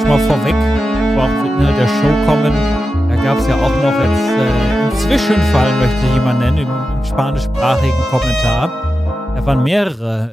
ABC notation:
X:1
M:11/8
L:1/8
Q:1/4=136
K:none
V:1 name="Violin"
A ^G A G A A ^F G2 A2 | ^G2 z A ^B2 ^c G A G A | ^G8- G z2 | z ^c ^B2 ^d z6 |]
V:2 name="Alto saxophone"
A, ^G, A, G, A, A, ^F, G,2 A,2 | ^G,2 z A, ^B,2 ^C G, A, G, A, | ^G,8- G, z2 | z8 z3 |]
V:3 name="Hammered dulcimer" clef=bass
z [^C,^F,A,^C] z [C,F,A,C] z [C,F,A,C] [C,F,A,C] z [C,F,A,C] z [C,F,A,C] | z [^C,E,A,^C] z [C,E,A,C] z [C,E,A,C] [C,E,A,C] z [C,E,A,C] z [C,E,A,C] | z [^B,,^D,^G,^B,] z [B,,D,G,B,] z [B,,D,G,B,] [B,,D,G,B,] z [B,,D,G,B,] z [B,,D,G,B,] | z [^B,,^D,^G,^B,] z [B,,D,G,B,] z [B,,D,G,B,] [B,,D,G,B,] z [B,,D,G,B,] z [B,,D,G,B,] |]
V:4 name="Sub bass" clef=bass
^F,,,2 ^C,,2 F,,,3 C,, z F,,,2 | A,,,2 E,,2 A,,,3 E,, z A,,,2 | ^G,,,2 ^D,,2 G,,,3 D,, z G,,,2 | ^G,,,2 ^D,,2 G,,,3 D,,2 G,,,2 |]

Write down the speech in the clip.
schon mal vorweg, wo auch Inhalt der Show kommen. Da gab es ja auch noch jetzt äh, einen Zwischenfall, möchte ich mal nennen, im, im spanischsprachigen Kommentar. Da waren mehrere